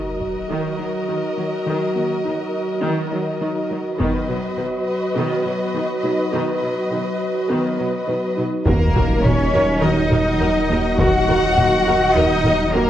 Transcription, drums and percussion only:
0.21 taiko
4.00 taiko
8.66 taiko
8.96 taiko mid
9.25 taiko mid
10.12 taiko mid
10.99 taiko
11.28 taiko mid
11.58 taiko mid
12.45 taiko mid

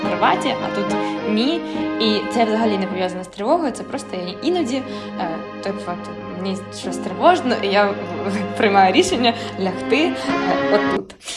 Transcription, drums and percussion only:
0.04 taiko
1.75 taiko
3.47 taiko
4.32 taiko
6.85 taiko
10.29 concert bass drum, taiko, crash
10.59 taiko low-mid
10.86 taiko low-mid

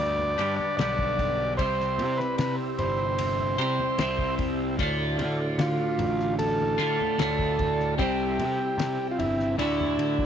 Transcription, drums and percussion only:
0.19 high conga
0.39 ride
0.59 high conga
0.79 snare, ride
0.99 kick
1.19 kick, ride, low conga
1.59 kick, ride
1.80 snare
1.99 ride, high conga
2.20 snare
2.38 snare, ride
2.79 ride, low conga
3.19 ride, high conga
3.39 high conga
3.58 ride
3.79 high conga
3.98 snare, ride
4.19 kick
4.39 kick, ride, low conga
4.79 kick, ride
5.19 ride, high conga
5.59 snare, ride
5.99 ride, low conga
6.20 snare
6.39 ride, high conga
6.60 high conga
6.79 ride
7.01 high conga
7.19 snare, ride
7.39 kick
7.59 kick, ride, low conga
7.80 snare
7.99 kick, ride
8.39 ride, high conga
8.79 snare, ride
9.19 ride, low conga
9.40 snare
9.59 ride, high conga
9.81 high conga, low conga
9.99 ride
10.19 kick, high conga

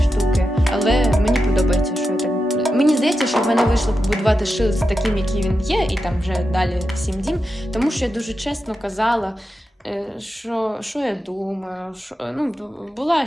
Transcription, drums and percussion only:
0.12 closed hi-hat
0.20 open hi-hat
0.34 kick, closed hi-hat
0.57 kick
0.67 finger snap, open hi-hat
0.81 closed hi-hat
1.04 closed hi-hat
1.12 kick, open hi-hat, low woodblock
1.28 closed hi-hat, low woodblock
1.36 finger snap
1.58 open hi-hat
1.73 closed hi-hat
1.96 closed hi-hat
2.05 open hi-hat
2.19 closed hi-hat
2.51 open hi-hat
2.65 closed hi-hat, low woodblock
2.89 closed hi-hat
2.97 open hi-hat
3.12 closed hi-hat
3.21 finger snap
3.35 clap
3.43 open hi-hat
3.58 clap, closed hi-hat, low woodblock
3.66 kick
4.04 closed hi-hat
4.12 finger snap
4.27 kick
4.50 closed hi-hat
4.81 kick, low woodblock
4.97 closed hi-hat, low woodblock
5.05 finger snap
5.28 closed hi-hat
5.43 closed hi-hat
5.50 kick
5.88 kick, closed hi-hat
5.97 finger snap
6.11 kick
6.35 closed hi-hat, low woodblock
6.66 kick
6.81 closed hi-hat
6.89 finger snap
7.04 kick
7.12 closed hi-hat
7.27 closed hi-hat, low woodblock
7.35 kick
7.73 closed hi-hat
7.82 finger snap
7.96 kick
8.20 closed hi-hat
8.51 kick, low woodblock
8.66 closed hi-hat, low woodblock
8.74 finger snap
8.97 closed hi-hat
9.12 closed hi-hat
9.20 kick
9.58 kick, closed hi-hat
9.66 finger snap
9.81 kick
10.04 closed hi-hat, low woodblock
10.35 kick
10.50 closed hi-hat
10.58 finger snap
10.73 kick
10.81 closed hi-hat
10.96 closed hi-hat, low woodblock

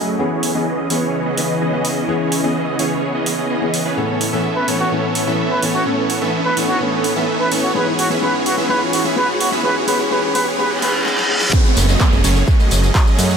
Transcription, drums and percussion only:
0.43 open hi-hat
0.90 open hi-hat
1.38 open hi-hat
1.85 open hi-hat
2.32 open hi-hat
2.79 open hi-hat
3.26 open hi-hat
3.74 open hi-hat
4.21 open hi-hat
4.68 open hi-hat
5.15 open hi-hat
5.63 open hi-hat
6.10 open hi-hat
6.57 open hi-hat
7.04 open hi-hat
7.52 open hi-hat
7.99 open hi-hat
8.46 open hi-hat
8.93 open hi-hat
9.41 open hi-hat
9.88 open hi-hat
10.35 open hi-hat
10.82 open hi-hat
11.06 snare
11.18 snare
11.41 snare
11.53 kick, crash, tambourine
11.65 tambourine
11.77 open hi-hat, tambourine
11.89 tambourine
12.00 kick, clap, tambourine
12.13 tambourine
12.24 open hi-hat, tambourine
12.36 tambourine
12.48 kick, tambourine
12.60 tambourine
12.71 open hi-hat, tambourine
12.84 tambourine
12.95 kick, clap, tambourine
13.07 tambourine
13.19 open hi-hat, tambourine
13.31 tambourine

